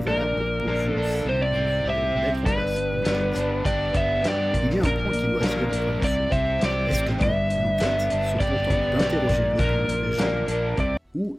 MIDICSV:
0, 0, Header, 1, 6, 480
1, 0, Start_track
1, 0, Tempo, 594648
1, 61, Time_signature, 4, 2, 24, 8
1, 8859, End_track
2, 0, Start_track
2, 0, Title_t, "Electric slide guitar"
2, 0, Program_c, 0, 29
2, 62, Note_on_c, 0, 70, 90
2, 716, Note_off_c, 0, 70, 0
2, 716, Note_on_c, 0, 69, 90
2, 1041, Note_on_c, 0, 72, 82
2, 1051, Note_off_c, 0, 69, 0
2, 1141, Note_on_c, 0, 74, 102
2, 1155, Note_off_c, 0, 72, 0
2, 1513, Note_off_c, 0, 74, 0
2, 1531, Note_on_c, 0, 76, 87
2, 1852, Note_off_c, 0, 76, 0
2, 1987, Note_on_c, 0, 71, 87
2, 2953, Note_on_c, 0, 74, 86
2, 2973, Note_off_c, 0, 71, 0
2, 3195, Note_off_c, 0, 74, 0
2, 3199, Note_on_c, 0, 76, 82
2, 3438, Note_off_c, 0, 76, 0
2, 3451, Note_on_c, 0, 74, 84
2, 3772, Note_off_c, 0, 74, 0
2, 3926, Note_on_c, 0, 70, 88
2, 4878, Note_on_c, 0, 74, 81
2, 4902, Note_off_c, 0, 70, 0
2, 5094, Note_off_c, 0, 74, 0
2, 5100, Note_on_c, 0, 76, 77
2, 5348, Note_off_c, 0, 76, 0
2, 5364, Note_on_c, 0, 74, 92
2, 5688, Note_off_c, 0, 74, 0
2, 5839, Note_on_c, 0, 76, 92
2, 6778, Note_on_c, 0, 74, 86
2, 6819, Note_off_c, 0, 76, 0
2, 7748, Note_on_c, 0, 70, 74
2, 7768, Note_off_c, 0, 74, 0
2, 8716, Note_on_c, 0, 74, 81
2, 8733, Note_off_c, 0, 70, 0
2, 8859, Note_off_c, 0, 74, 0
2, 8859, End_track
3, 0, Start_track
3, 0, Title_t, "Overdriven electric guitar"
3, 0, Program_c, 1, 29
3, 1015, Note_on_c, 1, 48, 65
3, 1242, Note_on_c, 1, 60, 58
3, 1493, Note_on_c, 1, 67, 67
3, 1734, Note_off_c, 1, 60, 0
3, 1978, Note_off_c, 1, 67, 0
3, 1979, Note_off_c, 1, 48, 0
3, 2950, Note_on_c, 1, 67, 64
3, 3421, Note_off_c, 1, 67, 0
3, 3430, Note_on_c, 1, 67, 68
3, 3657, Note_on_c, 1, 46, 69
3, 3666, Note_off_c, 1, 67, 0
3, 3891, Note_off_c, 1, 46, 0
3, 4856, Note_on_c, 1, 48, 59
3, 5341, Note_on_c, 1, 67, 62
3, 5818, Note_off_c, 1, 48, 0
3, 5821, Note_off_c, 1, 67, 0
3, 6792, Note_on_c, 1, 67, 65
3, 7265, Note_off_c, 1, 67, 0
3, 7274, Note_on_c, 1, 67, 65
3, 7500, Note_on_c, 1, 46, 72
3, 7508, Note_off_c, 1, 67, 0
3, 7745, Note_off_c, 1, 46, 0
3, 8700, Note_on_c, 1, 48, 68
3, 8859, Note_off_c, 1, 48, 0
3, 8859, End_track
4, 0, Start_track
4, 0, Title_t, "Steel-string acoustic guitar"
4, 0, Program_c, 2, 25
4, 56, Note_on_c, 2, 50, 81
4, 57, Note_on_c, 2, 46, 76
4, 57, Note_on_c, 2, 53, 84
4, 60, Note_on_c, 2, 70, 91
4, 63, Note_on_c, 2, 58, 86
4, 64, Note_on_c, 2, 62, 94
4, 293, Note_off_c, 2, 70, 0
4, 299, Note_off_c, 2, 50, 0
4, 299, Note_off_c, 2, 53, 0
4, 300, Note_off_c, 2, 46, 0
4, 301, Note_off_c, 2, 62, 0
4, 302, Note_off_c, 2, 58, 0
4, 303, Note_on_c, 2, 70, 50
4, 311, Note_on_c, 2, 62, 50
4, 316, Note_on_c, 2, 53, 43
4, 318, Note_on_c, 2, 58, 48
4, 535, Note_off_c, 2, 53, 0
4, 542, Note_off_c, 2, 58, 0
4, 542, Note_off_c, 2, 70, 0
4, 543, Note_on_c, 2, 46, 69
4, 545, Note_on_c, 2, 50, 71
4, 545, Note_on_c, 2, 53, 76
4, 546, Note_off_c, 2, 62, 0
4, 551, Note_on_c, 2, 58, 87
4, 555, Note_on_c, 2, 62, 84
4, 555, Note_on_c, 2, 70, 79
4, 773, Note_off_c, 2, 70, 0
4, 777, Note_off_c, 2, 62, 0
4, 783, Note_off_c, 2, 46, 0
4, 783, Note_off_c, 2, 53, 0
4, 783, Note_on_c, 2, 70, 53
4, 784, Note_off_c, 2, 50, 0
4, 784, Note_off_c, 2, 58, 0
4, 787, Note_on_c, 2, 62, 51
4, 794, Note_on_c, 2, 58, 45
4, 801, Note_on_c, 2, 53, 45
4, 1019, Note_off_c, 2, 53, 0
4, 1023, Note_off_c, 2, 58, 0
4, 1023, Note_off_c, 2, 70, 0
4, 1023, Note_on_c, 2, 55, 55
4, 1025, Note_off_c, 2, 62, 0
4, 1026, Note_on_c, 2, 60, 57
4, 1034, Note_on_c, 2, 72, 68
4, 1036, Note_on_c, 2, 64, 57
4, 1254, Note_off_c, 2, 72, 0
4, 1260, Note_off_c, 2, 64, 0
4, 1262, Note_off_c, 2, 55, 0
4, 1264, Note_off_c, 2, 60, 0
4, 1264, Note_on_c, 2, 72, 52
4, 1270, Note_on_c, 2, 64, 55
4, 1278, Note_on_c, 2, 60, 48
4, 1499, Note_off_c, 2, 60, 0
4, 1503, Note_off_c, 2, 64, 0
4, 1503, Note_off_c, 2, 72, 0
4, 1504, Note_on_c, 2, 48, 60
4, 1508, Note_on_c, 2, 60, 74
4, 1511, Note_on_c, 2, 55, 63
4, 1512, Note_on_c, 2, 72, 73
4, 1513, Note_on_c, 2, 64, 71
4, 1726, Note_off_c, 2, 72, 0
4, 1735, Note_off_c, 2, 64, 0
4, 1736, Note_on_c, 2, 72, 50
4, 1738, Note_off_c, 2, 60, 0
4, 1743, Note_off_c, 2, 48, 0
4, 1744, Note_on_c, 2, 64, 44
4, 1747, Note_off_c, 2, 55, 0
4, 1748, Note_on_c, 2, 60, 36
4, 1979, Note_off_c, 2, 72, 0
4, 1983, Note_off_c, 2, 64, 0
4, 1985, Note_off_c, 2, 60, 0
4, 1985, Note_on_c, 2, 43, 67
4, 1986, Note_on_c, 2, 55, 82
4, 1987, Note_on_c, 2, 50, 78
4, 1987, Note_on_c, 2, 71, 78
4, 1988, Note_on_c, 2, 59, 84
4, 1990, Note_on_c, 2, 62, 79
4, 2207, Note_off_c, 2, 71, 0
4, 2216, Note_off_c, 2, 59, 0
4, 2216, Note_off_c, 2, 62, 0
4, 2217, Note_on_c, 2, 71, 51
4, 2224, Note_off_c, 2, 43, 0
4, 2224, Note_off_c, 2, 55, 0
4, 2225, Note_off_c, 2, 50, 0
4, 2225, Note_on_c, 2, 59, 45
4, 2226, Note_on_c, 2, 62, 48
4, 2234, Note_on_c, 2, 55, 38
4, 2445, Note_off_c, 2, 59, 0
4, 2450, Note_off_c, 2, 55, 0
4, 2450, Note_off_c, 2, 62, 0
4, 2452, Note_on_c, 2, 43, 73
4, 2453, Note_off_c, 2, 71, 0
4, 2454, Note_on_c, 2, 50, 74
4, 2455, Note_on_c, 2, 59, 74
4, 2459, Note_on_c, 2, 55, 84
4, 2459, Note_on_c, 2, 62, 82
4, 2463, Note_on_c, 2, 71, 75
4, 2692, Note_off_c, 2, 71, 0
4, 2697, Note_off_c, 2, 43, 0
4, 2698, Note_off_c, 2, 50, 0
4, 2698, Note_off_c, 2, 62, 0
4, 2699, Note_off_c, 2, 59, 0
4, 2701, Note_off_c, 2, 55, 0
4, 2701, Note_on_c, 2, 71, 59
4, 2707, Note_on_c, 2, 62, 51
4, 2711, Note_on_c, 2, 59, 47
4, 2714, Note_on_c, 2, 55, 42
4, 2925, Note_off_c, 2, 55, 0
4, 2928, Note_off_c, 2, 59, 0
4, 2929, Note_off_c, 2, 62, 0
4, 2935, Note_on_c, 2, 55, 57
4, 2936, Note_off_c, 2, 71, 0
4, 2937, Note_on_c, 2, 59, 61
4, 2939, Note_on_c, 2, 62, 58
4, 2945, Note_on_c, 2, 71, 62
4, 3158, Note_off_c, 2, 71, 0
4, 3163, Note_off_c, 2, 62, 0
4, 3166, Note_off_c, 2, 59, 0
4, 3167, Note_on_c, 2, 71, 59
4, 3171, Note_off_c, 2, 55, 0
4, 3173, Note_on_c, 2, 62, 51
4, 3176, Note_on_c, 2, 59, 56
4, 3181, Note_on_c, 2, 55, 46
4, 3397, Note_off_c, 2, 71, 0
4, 3399, Note_off_c, 2, 59, 0
4, 3399, Note_off_c, 2, 62, 0
4, 3399, Note_on_c, 2, 43, 67
4, 3400, Note_off_c, 2, 55, 0
4, 3403, Note_on_c, 2, 50, 65
4, 3407, Note_on_c, 2, 71, 65
4, 3408, Note_on_c, 2, 59, 74
4, 3409, Note_on_c, 2, 62, 67
4, 3410, Note_on_c, 2, 55, 70
4, 3639, Note_off_c, 2, 62, 0
4, 3639, Note_off_c, 2, 71, 0
4, 3642, Note_on_c, 2, 70, 48
4, 3648, Note_on_c, 2, 62, 52
4, 3650, Note_off_c, 2, 43, 0
4, 3652, Note_off_c, 2, 50, 0
4, 3654, Note_off_c, 2, 55, 0
4, 3654, Note_off_c, 2, 59, 0
4, 3657, Note_on_c, 2, 53, 40
4, 3658, Note_on_c, 2, 58, 40
4, 3872, Note_off_c, 2, 58, 0
4, 3873, Note_on_c, 2, 46, 72
4, 3874, Note_off_c, 2, 53, 0
4, 3878, Note_on_c, 2, 50, 86
4, 3879, Note_off_c, 2, 62, 0
4, 3880, Note_off_c, 2, 70, 0
4, 3881, Note_on_c, 2, 58, 87
4, 3883, Note_on_c, 2, 53, 78
4, 3889, Note_on_c, 2, 62, 82
4, 3890, Note_on_c, 2, 70, 76
4, 4105, Note_off_c, 2, 70, 0
4, 4114, Note_on_c, 2, 70, 53
4, 4116, Note_off_c, 2, 58, 0
4, 4116, Note_off_c, 2, 62, 0
4, 4124, Note_off_c, 2, 53, 0
4, 4126, Note_on_c, 2, 58, 43
4, 4126, Note_on_c, 2, 62, 47
4, 4127, Note_off_c, 2, 46, 0
4, 4130, Note_off_c, 2, 50, 0
4, 4134, Note_on_c, 2, 53, 42
4, 4351, Note_off_c, 2, 53, 0
4, 4358, Note_on_c, 2, 46, 75
4, 4359, Note_off_c, 2, 62, 0
4, 4360, Note_off_c, 2, 58, 0
4, 4361, Note_on_c, 2, 53, 82
4, 4363, Note_off_c, 2, 70, 0
4, 4364, Note_on_c, 2, 50, 81
4, 4369, Note_on_c, 2, 62, 77
4, 4370, Note_on_c, 2, 58, 75
4, 4373, Note_on_c, 2, 70, 80
4, 4586, Note_off_c, 2, 70, 0
4, 4594, Note_off_c, 2, 62, 0
4, 4595, Note_off_c, 2, 58, 0
4, 4596, Note_on_c, 2, 70, 52
4, 4598, Note_off_c, 2, 53, 0
4, 4603, Note_on_c, 2, 62, 54
4, 4605, Note_on_c, 2, 58, 48
4, 4607, Note_on_c, 2, 53, 43
4, 4610, Note_off_c, 2, 46, 0
4, 4613, Note_off_c, 2, 50, 0
4, 4837, Note_off_c, 2, 53, 0
4, 4837, Note_off_c, 2, 58, 0
4, 4840, Note_on_c, 2, 55, 57
4, 4840, Note_on_c, 2, 60, 56
4, 4842, Note_off_c, 2, 62, 0
4, 4845, Note_on_c, 2, 64, 60
4, 4849, Note_off_c, 2, 70, 0
4, 4854, Note_on_c, 2, 72, 69
4, 5079, Note_off_c, 2, 72, 0
4, 5084, Note_off_c, 2, 64, 0
4, 5087, Note_off_c, 2, 60, 0
4, 5089, Note_on_c, 2, 72, 59
4, 5091, Note_off_c, 2, 55, 0
4, 5093, Note_on_c, 2, 64, 49
4, 5097, Note_on_c, 2, 60, 44
4, 5310, Note_off_c, 2, 72, 0
4, 5311, Note_off_c, 2, 64, 0
4, 5311, Note_on_c, 2, 48, 67
4, 5313, Note_off_c, 2, 60, 0
4, 5316, Note_on_c, 2, 55, 76
4, 5319, Note_on_c, 2, 72, 74
4, 5321, Note_on_c, 2, 64, 79
4, 5322, Note_on_c, 2, 60, 69
4, 5547, Note_off_c, 2, 72, 0
4, 5555, Note_off_c, 2, 64, 0
4, 5557, Note_on_c, 2, 72, 49
4, 5559, Note_off_c, 2, 60, 0
4, 5565, Note_on_c, 2, 64, 47
4, 5566, Note_off_c, 2, 48, 0
4, 5569, Note_off_c, 2, 55, 0
4, 5569, Note_on_c, 2, 60, 37
4, 5796, Note_on_c, 2, 55, 84
4, 5797, Note_off_c, 2, 60, 0
4, 5798, Note_on_c, 2, 43, 83
4, 5799, Note_on_c, 2, 50, 84
4, 5800, Note_on_c, 2, 59, 90
4, 5801, Note_off_c, 2, 64, 0
4, 5802, Note_off_c, 2, 72, 0
4, 5804, Note_on_c, 2, 62, 85
4, 5806, Note_on_c, 2, 71, 95
4, 6029, Note_off_c, 2, 71, 0
4, 6031, Note_off_c, 2, 62, 0
4, 6038, Note_off_c, 2, 59, 0
4, 6039, Note_on_c, 2, 71, 52
4, 6041, Note_on_c, 2, 62, 49
4, 6045, Note_off_c, 2, 55, 0
4, 6048, Note_on_c, 2, 59, 47
4, 6049, Note_off_c, 2, 43, 0
4, 6050, Note_off_c, 2, 50, 0
4, 6054, Note_on_c, 2, 55, 39
4, 6282, Note_off_c, 2, 55, 0
4, 6285, Note_off_c, 2, 62, 0
4, 6286, Note_off_c, 2, 59, 0
4, 6286, Note_on_c, 2, 43, 72
4, 6287, Note_off_c, 2, 71, 0
4, 6289, Note_on_c, 2, 50, 83
4, 6291, Note_on_c, 2, 55, 82
4, 6294, Note_on_c, 2, 62, 89
4, 6296, Note_on_c, 2, 59, 79
4, 6297, Note_on_c, 2, 71, 83
4, 6527, Note_off_c, 2, 71, 0
4, 6529, Note_off_c, 2, 62, 0
4, 6534, Note_off_c, 2, 43, 0
4, 6535, Note_off_c, 2, 50, 0
4, 6536, Note_off_c, 2, 55, 0
4, 6537, Note_on_c, 2, 71, 61
4, 6539, Note_off_c, 2, 59, 0
4, 6539, Note_on_c, 2, 62, 50
4, 6548, Note_on_c, 2, 59, 53
4, 6554, Note_on_c, 2, 55, 42
4, 6751, Note_off_c, 2, 55, 0
4, 6755, Note_off_c, 2, 59, 0
4, 6757, Note_off_c, 2, 62, 0
4, 6760, Note_on_c, 2, 55, 57
4, 6764, Note_on_c, 2, 59, 57
4, 6766, Note_off_c, 2, 71, 0
4, 6767, Note_on_c, 2, 62, 63
4, 6776, Note_on_c, 2, 71, 69
4, 6994, Note_off_c, 2, 71, 0
4, 7001, Note_off_c, 2, 62, 0
4, 7004, Note_on_c, 2, 71, 62
4, 7006, Note_off_c, 2, 55, 0
4, 7006, Note_off_c, 2, 59, 0
4, 7011, Note_on_c, 2, 62, 52
4, 7016, Note_on_c, 2, 55, 47
4, 7016, Note_on_c, 2, 59, 54
4, 7234, Note_off_c, 2, 55, 0
4, 7237, Note_off_c, 2, 59, 0
4, 7237, Note_off_c, 2, 62, 0
4, 7242, Note_off_c, 2, 71, 0
4, 7242, Note_on_c, 2, 50, 74
4, 7243, Note_on_c, 2, 43, 66
4, 7244, Note_on_c, 2, 55, 74
4, 7246, Note_on_c, 2, 62, 77
4, 7247, Note_on_c, 2, 59, 74
4, 7251, Note_on_c, 2, 71, 68
4, 7475, Note_off_c, 2, 71, 0
4, 7478, Note_off_c, 2, 62, 0
4, 7479, Note_on_c, 2, 70, 58
4, 7488, Note_off_c, 2, 59, 0
4, 7488, Note_on_c, 2, 62, 55
4, 7491, Note_on_c, 2, 58, 49
4, 7492, Note_off_c, 2, 43, 0
4, 7492, Note_off_c, 2, 50, 0
4, 7492, Note_off_c, 2, 55, 0
4, 7500, Note_on_c, 2, 53, 46
4, 7721, Note_off_c, 2, 53, 0
4, 7723, Note_off_c, 2, 62, 0
4, 7726, Note_on_c, 2, 46, 78
4, 7727, Note_off_c, 2, 58, 0
4, 7730, Note_off_c, 2, 70, 0
4, 7730, Note_on_c, 2, 53, 81
4, 7732, Note_on_c, 2, 50, 78
4, 7733, Note_on_c, 2, 62, 95
4, 7737, Note_on_c, 2, 58, 83
4, 7743, Note_on_c, 2, 70, 87
4, 7950, Note_off_c, 2, 70, 0
4, 7955, Note_off_c, 2, 62, 0
4, 7957, Note_off_c, 2, 58, 0
4, 7960, Note_off_c, 2, 53, 0
4, 7960, Note_on_c, 2, 70, 51
4, 7964, Note_on_c, 2, 62, 44
4, 7967, Note_on_c, 2, 58, 47
4, 7970, Note_on_c, 2, 53, 39
4, 7974, Note_off_c, 2, 46, 0
4, 7977, Note_off_c, 2, 50, 0
4, 8204, Note_off_c, 2, 53, 0
4, 8204, Note_off_c, 2, 58, 0
4, 8207, Note_off_c, 2, 70, 0
4, 8208, Note_off_c, 2, 62, 0
4, 8210, Note_on_c, 2, 46, 69
4, 8210, Note_on_c, 2, 50, 77
4, 8214, Note_on_c, 2, 53, 78
4, 8214, Note_on_c, 2, 58, 80
4, 8216, Note_on_c, 2, 70, 82
4, 8217, Note_on_c, 2, 62, 83
4, 8433, Note_off_c, 2, 70, 0
4, 8434, Note_off_c, 2, 62, 0
4, 8441, Note_off_c, 2, 58, 0
4, 8443, Note_off_c, 2, 53, 0
4, 8443, Note_on_c, 2, 62, 52
4, 8443, Note_on_c, 2, 70, 56
4, 8451, Note_on_c, 2, 58, 57
4, 8452, Note_on_c, 2, 53, 49
4, 8455, Note_off_c, 2, 46, 0
4, 8455, Note_off_c, 2, 50, 0
4, 8677, Note_off_c, 2, 53, 0
4, 8680, Note_on_c, 2, 55, 58
4, 8681, Note_off_c, 2, 58, 0
4, 8684, Note_on_c, 2, 60, 58
4, 8686, Note_off_c, 2, 62, 0
4, 8688, Note_off_c, 2, 70, 0
4, 8689, Note_on_c, 2, 64, 62
4, 8691, Note_on_c, 2, 72, 64
4, 8859, Note_off_c, 2, 55, 0
4, 8859, Note_off_c, 2, 60, 0
4, 8859, Note_off_c, 2, 64, 0
4, 8859, Note_off_c, 2, 72, 0
4, 8859, End_track
5, 0, Start_track
5, 0, Title_t, "Fingered electric bass"
5, 0, Program_c, 3, 33
5, 45, Note_on_c, 3, 34, 89
5, 279, Note_off_c, 3, 34, 0
5, 296, Note_on_c, 3, 34, 82
5, 520, Note_off_c, 3, 34, 0
5, 525, Note_on_c, 3, 34, 91
5, 759, Note_off_c, 3, 34, 0
5, 769, Note_on_c, 3, 34, 79
5, 1001, Note_off_c, 3, 34, 0
5, 1008, Note_on_c, 3, 36, 79
5, 1241, Note_off_c, 3, 36, 0
5, 1257, Note_on_c, 3, 36, 81
5, 1482, Note_off_c, 3, 36, 0
5, 1487, Note_on_c, 3, 36, 89
5, 1720, Note_off_c, 3, 36, 0
5, 1738, Note_on_c, 3, 36, 76
5, 1966, Note_off_c, 3, 36, 0
5, 1983, Note_on_c, 3, 31, 78
5, 2435, Note_off_c, 3, 31, 0
5, 2471, Note_on_c, 3, 31, 84
5, 2692, Note_off_c, 3, 31, 0
5, 2711, Note_on_c, 3, 31, 79
5, 2933, Note_off_c, 3, 31, 0
5, 2948, Note_on_c, 3, 31, 91
5, 3171, Note_off_c, 3, 31, 0
5, 3187, Note_on_c, 3, 31, 81
5, 3410, Note_off_c, 3, 31, 0
5, 3427, Note_on_c, 3, 43, 80
5, 3650, Note_off_c, 3, 43, 0
5, 3666, Note_on_c, 3, 34, 81
5, 3890, Note_off_c, 3, 34, 0
5, 3902, Note_on_c, 3, 34, 79
5, 4128, Note_off_c, 3, 34, 0
5, 4146, Note_on_c, 3, 34, 88
5, 4370, Note_off_c, 3, 34, 0
5, 4379, Note_on_c, 3, 34, 88
5, 4606, Note_off_c, 3, 34, 0
5, 4618, Note_on_c, 3, 34, 79
5, 4845, Note_off_c, 3, 34, 0
5, 4868, Note_on_c, 3, 36, 88
5, 5091, Note_off_c, 3, 36, 0
5, 5097, Note_on_c, 3, 36, 83
5, 5325, Note_off_c, 3, 36, 0
5, 5351, Note_on_c, 3, 36, 94
5, 5572, Note_off_c, 3, 36, 0
5, 5585, Note_on_c, 3, 33, 81
5, 5809, Note_off_c, 3, 33, 0
5, 5824, Note_on_c, 3, 31, 81
5, 6274, Note_off_c, 3, 31, 0
5, 6312, Note_on_c, 3, 31, 95
5, 6533, Note_off_c, 3, 31, 0
5, 6558, Note_on_c, 3, 31, 76
5, 6776, Note_off_c, 3, 31, 0
5, 6780, Note_on_c, 3, 31, 83
5, 7006, Note_off_c, 3, 31, 0
5, 7023, Note_on_c, 3, 31, 85
5, 7248, Note_off_c, 3, 31, 0
5, 7273, Note_on_c, 3, 35, 83
5, 7493, Note_off_c, 3, 35, 0
5, 7503, Note_on_c, 3, 34, 85
5, 7728, Note_off_c, 3, 34, 0
5, 7738, Note_on_c, 3, 34, 82
5, 7965, Note_off_c, 3, 34, 0
5, 7977, Note_on_c, 3, 34, 89
5, 8205, Note_off_c, 3, 34, 0
5, 8218, Note_on_c, 3, 34, 85
5, 8445, Note_off_c, 3, 34, 0
5, 8460, Note_on_c, 3, 34, 83
5, 8686, Note_off_c, 3, 34, 0
5, 8703, Note_on_c, 3, 36, 86
5, 8859, Note_off_c, 3, 36, 0
5, 8859, End_track
6, 0, Start_track
6, 0, Title_t, "Drums"
6, 1987, Note_on_c, 9, 36, 86
6, 1987, Note_on_c, 9, 42, 71
6, 2068, Note_off_c, 9, 36, 0
6, 2068, Note_off_c, 9, 42, 0
6, 2229, Note_on_c, 9, 42, 53
6, 2310, Note_off_c, 9, 42, 0
6, 2464, Note_on_c, 9, 42, 70
6, 2474, Note_on_c, 9, 38, 99
6, 2545, Note_off_c, 9, 42, 0
6, 2555, Note_off_c, 9, 38, 0
6, 2711, Note_on_c, 9, 42, 53
6, 2791, Note_off_c, 9, 42, 0
6, 2949, Note_on_c, 9, 36, 79
6, 2953, Note_on_c, 9, 42, 78
6, 3030, Note_off_c, 9, 36, 0
6, 3034, Note_off_c, 9, 42, 0
6, 3185, Note_on_c, 9, 42, 55
6, 3186, Note_on_c, 9, 36, 82
6, 3266, Note_off_c, 9, 42, 0
6, 3267, Note_off_c, 9, 36, 0
6, 3425, Note_on_c, 9, 42, 78
6, 3434, Note_on_c, 9, 38, 93
6, 3505, Note_off_c, 9, 42, 0
6, 3515, Note_off_c, 9, 38, 0
6, 3666, Note_on_c, 9, 36, 72
6, 3668, Note_on_c, 9, 42, 56
6, 3747, Note_off_c, 9, 36, 0
6, 3749, Note_off_c, 9, 42, 0
6, 3795, Note_on_c, 9, 38, 29
6, 3876, Note_off_c, 9, 38, 0
6, 3903, Note_on_c, 9, 42, 81
6, 3905, Note_on_c, 9, 36, 95
6, 3984, Note_off_c, 9, 42, 0
6, 3985, Note_off_c, 9, 36, 0
6, 4145, Note_on_c, 9, 42, 58
6, 4225, Note_off_c, 9, 42, 0
6, 4383, Note_on_c, 9, 42, 83
6, 4393, Note_on_c, 9, 38, 106
6, 4464, Note_off_c, 9, 42, 0
6, 4473, Note_off_c, 9, 38, 0
6, 4625, Note_on_c, 9, 42, 62
6, 4705, Note_off_c, 9, 42, 0
6, 4862, Note_on_c, 9, 36, 86
6, 4865, Note_on_c, 9, 42, 73
6, 4943, Note_off_c, 9, 36, 0
6, 4946, Note_off_c, 9, 42, 0
6, 5102, Note_on_c, 9, 36, 76
6, 5102, Note_on_c, 9, 42, 53
6, 5182, Note_off_c, 9, 42, 0
6, 5183, Note_off_c, 9, 36, 0
6, 5340, Note_on_c, 9, 42, 78
6, 5350, Note_on_c, 9, 38, 92
6, 5421, Note_off_c, 9, 42, 0
6, 5430, Note_off_c, 9, 38, 0
6, 5579, Note_on_c, 9, 42, 59
6, 5581, Note_on_c, 9, 36, 75
6, 5660, Note_off_c, 9, 42, 0
6, 5662, Note_off_c, 9, 36, 0
6, 5707, Note_on_c, 9, 38, 33
6, 5788, Note_off_c, 9, 38, 0
6, 5817, Note_on_c, 9, 42, 70
6, 5821, Note_on_c, 9, 36, 102
6, 5898, Note_off_c, 9, 42, 0
6, 5902, Note_off_c, 9, 36, 0
6, 6056, Note_on_c, 9, 42, 58
6, 6137, Note_off_c, 9, 42, 0
6, 6297, Note_on_c, 9, 42, 73
6, 6307, Note_on_c, 9, 38, 98
6, 6378, Note_off_c, 9, 42, 0
6, 6388, Note_off_c, 9, 38, 0
6, 6539, Note_on_c, 9, 42, 55
6, 6620, Note_off_c, 9, 42, 0
6, 6783, Note_on_c, 9, 36, 84
6, 6783, Note_on_c, 9, 42, 76
6, 6864, Note_off_c, 9, 36, 0
6, 6864, Note_off_c, 9, 42, 0
6, 7024, Note_on_c, 9, 36, 80
6, 7024, Note_on_c, 9, 42, 56
6, 7104, Note_off_c, 9, 36, 0
6, 7105, Note_off_c, 9, 42, 0
6, 7260, Note_on_c, 9, 42, 76
6, 7270, Note_on_c, 9, 38, 90
6, 7341, Note_off_c, 9, 42, 0
6, 7351, Note_off_c, 9, 38, 0
6, 7501, Note_on_c, 9, 42, 61
6, 7503, Note_on_c, 9, 36, 76
6, 7582, Note_off_c, 9, 42, 0
6, 7584, Note_off_c, 9, 36, 0
6, 7741, Note_on_c, 9, 42, 71
6, 7743, Note_on_c, 9, 36, 92
6, 7821, Note_off_c, 9, 42, 0
6, 7824, Note_off_c, 9, 36, 0
6, 7984, Note_on_c, 9, 42, 62
6, 8065, Note_off_c, 9, 42, 0
6, 8223, Note_on_c, 9, 42, 77
6, 8233, Note_on_c, 9, 38, 95
6, 8304, Note_off_c, 9, 42, 0
6, 8313, Note_off_c, 9, 38, 0
6, 8462, Note_on_c, 9, 42, 65
6, 8543, Note_off_c, 9, 42, 0
6, 8697, Note_on_c, 9, 42, 78
6, 8702, Note_on_c, 9, 36, 79
6, 8778, Note_off_c, 9, 42, 0
6, 8782, Note_off_c, 9, 36, 0
6, 8859, End_track
0, 0, End_of_file